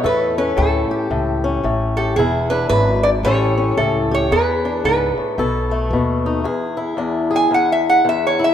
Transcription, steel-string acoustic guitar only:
Already playing: A3
0.03 A2 A4
0.38 C#4
0.57 A2
0.91 G4
1.11 A2
1.44 C#4
1.64 A2
1.98 G4
2.18 E2 E4
2.51 D4
2.71 F#2
3.03 G#2
3.25 A2 C#4 G4 A4
3.58 C#4
3.78 A2
4.11 G4
4.31 E2 G#4
4.65 D4
4.85 G#2
5.17 A2
5.38 B2 A4
5.71 A3
5.93 B2
6.26 D#4
6.44 E2 G#4
6.77 E4
6.97 E2 D4
7.31 G#4
7.51 E2
8.05 E2
8.39 E4

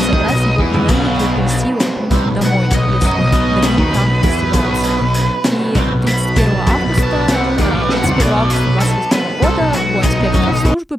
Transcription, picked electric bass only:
Already playing: B1
0.13 D#2
0.28 B1
0.58 E2
0.89 B1
1.36 B1
2.10 C2
2.26 B1
2.41 B1
2.71 B1
2.88 B1
3.02 F#2
3.19 B1
3.33 B1
3.78 D#2
3.94 B1
4.23 E2
4.54 B1
5.01 B1
5.75 C2
5.91 B1
6.07 B1
6.37 B1
6.52 B1
6.67 F#2
6.82 B1
6.98 B1
7.28 C2
7.59 D#2
7.74 B1
8.06 C2
8.20 B1
8.66 B1
9.42 C2
9.59 B1
9.74 B1
10.04 B1
10.20 B1
10.34 F#2
10.49 B1
10.65 B1

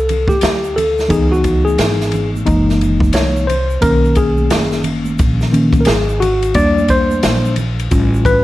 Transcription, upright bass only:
Already playing: C2
0.42 D2
1.10 C#2
1.78 G#1
2.47 F#1
3.15 C2
3.83 B1
4.52 F#1
5.19 A#1
5.87 G#1
6.55 E2
7.23 A#1
7.92 A1

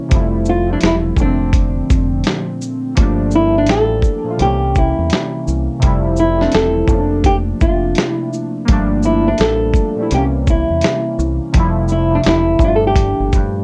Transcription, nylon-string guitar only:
0.49 F4
0.73 D4
0.85 E4
1.21 D4
3.35 E4
3.58 D4
3.70 A4
4.42 G4
4.78 E4
6.19 E4
6.41 D4
6.55 A4
7.26 G4
7.62 F4
8.09 E4
9.05 E4
9.28 D4
9.41 A4
10.15 G4
10.50 E4
11.92 E4
12.15 D4
12.28 E4
12.64 F4
12.76 A4
12.87 G4

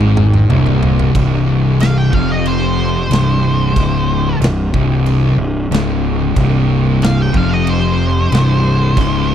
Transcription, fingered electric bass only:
Already playing: G#1
0.48 C1
1.15 C1
2.13 F1
3.10 C1
3.76 C#1
4.39 C1
4.74 C1
5.37 C1
5.71 C#1
6.36 C1
7.34 F1
8.31 C1
8.97 C#1

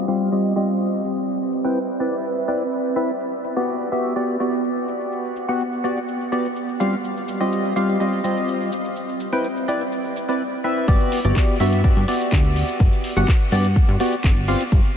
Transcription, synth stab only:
0.08 G3 C4 F4 G4 F5
0.32 G3 C4 F4 G4 D#5
0.56 G3 C4 F4 G4 D#5
1.64 C4 E4 B4 G5
2.00 C4 E4 B4 D5
2.48 C4 E4 B4 D5
2.96 C4 E4 B4 E5
3.57 B3 F#4 G4 D5
3.92 B3 F#4 G4 E5
4.16 B3 F#4 G4 D5
4.40 B3 F#4 G4 D5
5.49 B3 F#4 G4 F#5
5.84 B3 F#4 G4 D5
6.32 B3 F#4 G4 D5
6.80 G3 C4 F4 G4 F5
7.41 G3 C4 F4 G4 D#5
7.76 G3 C4 F4 G4 F5
8.00 G3 C4 F4 G4 D#5
8.24 G3 C4 F4 G4 D#5
9.33 C4 E4 B4 G5
9.68 C4 E4 B4 D5
10.29 C4 E4 B4 D5
10.64 C4 E4 B4 E5
10.88 B3 F#4 G4 D5
11.25 B3 F#4 G4 D5
11.60 B3 F#4 G4 E5
11.84 B3 F#4 G4 D5
12.08 B3 F#4 G4 D5
13.17 B3 F#4 G4 F#5
13.52 B3 F#4 G4 D5
14.00 B3 F#4 G4 D5
14.48 C4 F4 G4 F5

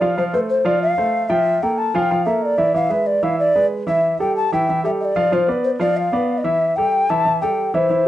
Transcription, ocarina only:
Already playing: D5
0.17 C5
0.34 B4
0.49 C5
0.66 D5
0.82 F5
1.29 E5
1.63 G5
1.78 A5
1.95 G#5
1.99 G5
2.25 E5
2.42 D5 D#5
2.75 F5
2.91 E5
3.07 D5
3.23 F5
3.39 D5
3.88 E5
4.20 G5
4.36 A5
4.53 G5
4.85 E5
5.00 D#5
5.05 D5
5.33 C5
5.64 C5
5.81 D5
5.97 F5
6.38 D#5
6.44 E5
6.76 G5
7.09 A5
7.41 G5
7.74 C5

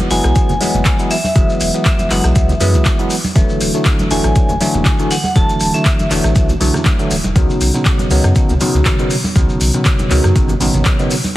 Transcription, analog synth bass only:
0.11 F#1
0.24 B1
0.49 F#1
0.74 F#1
1.36 F#1
1.61 E1
2.11 F#1
2.24 B1
2.36 C#2
2.61 F#2
2.74 C#2
3.36 E1
3.61 D1
4.11 E1
4.24 A1
4.49 E1
4.74 E1
5.36 E1
5.61 D1
6.11 E1
6.24 A1
6.36 B1
6.61 B1
7.11 D1
7.24 E1
7.36 C#2
7.61 B1
8.11 C#2
8.24 F#2
8.49 C#2
8.74 C#2
9.36 C#2
9.61 B1
10.11 C#2
10.24 F#2
10.36 G#1
10.61 G#1
10.74 G#1

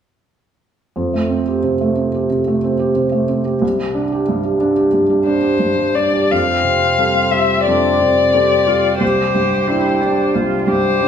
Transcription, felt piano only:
0.96 F2
1.14 A3
1.30 C4
1.47 G4
1.64 C3
1.81 A3
1.97 C4
2.14 G4
2.30 C3
2.48 A3
2.64 C4
2.79 G4
2.96 C3
3.12 A3
3.29 C4
3.45 G4
3.62 C2
3.78 G3
3.94 D4
4.12 G4
4.29 G2
4.44 G3
4.60 D4
4.76 G4
4.93 G2
5.09 G3
5.26 D4
5.42 G4
5.59 G2
5.77 G3
5.95 D4
6.13 G4
6.31 F2
6.64 C3
6.98 G3 C4 A4
7.33 G3
7.67 F2
8.01 C3
8.34 G3 C4 A4
8.67 G3
9.00 C2
9.35 G2
9.68 G3 D4 G4
10.02 G3
10.35 C2
10.67 G2
11.01 G3 D4 G4

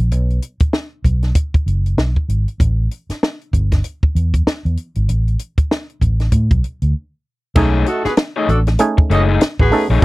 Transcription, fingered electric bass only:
0.00 A#1
0.12 B1
0.61 muted fingered electric bass stroke
1.05 B1
1.55 muted fingered electric bass stroke
1.66 F#1
1.97 B1
2.29 G#1
2.60 A1
3.09 muted fingered electric bass stroke
3.53 G1
4.03 muted fingered electric bass stroke
4.15 E2
4.47 muted fingered electric bass stroke
4.65 E2
4.96 G#1
5.09 A1
5.58 muted fingered electric bass stroke
6.01 A1
6.32 A2
6.51 B1
6.82 D2
7.56 B1
8.05 muted fingered electric bass stroke
8.49 A1
8.98 muted fingered electric bass stroke
9.10 F#1
9.59 A1
9.90 A#1

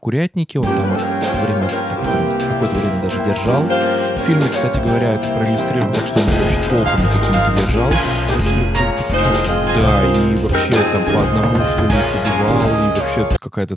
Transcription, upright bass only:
6.28 F1
6.75 C2
6.86 D#2
6.98 G#1
7.68 A#1
8.04 B1
8.39 F1
8.98 muted upright bass stroke
9.09 F1
9.80 C2
10.49 F2
11.07 F#2
11.19 C2
11.77 F2
11.90 A#1
12.48 G#1
12.60 C#2
13.31 A#1

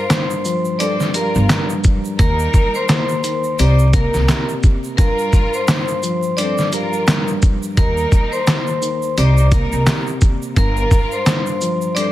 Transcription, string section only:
Already playing: G3 F4 A#4
0.80 C4 A4 C5
1.16 G3 F4 A#4
2.19 G3 D#4 A#4
3.59 G3 D#4 C5
3.95 G3 D#4 A#4
4.97 G3 F4 A#4
6.39 C4 A4 C5
6.73 G3 F4 A#4
7.78 G3 D#4 A#4
9.18 G3 D#4 C5
9.53 G3 D#4 A#4
10.57 G3 F4 A#4
11.96 C4 A4 C5

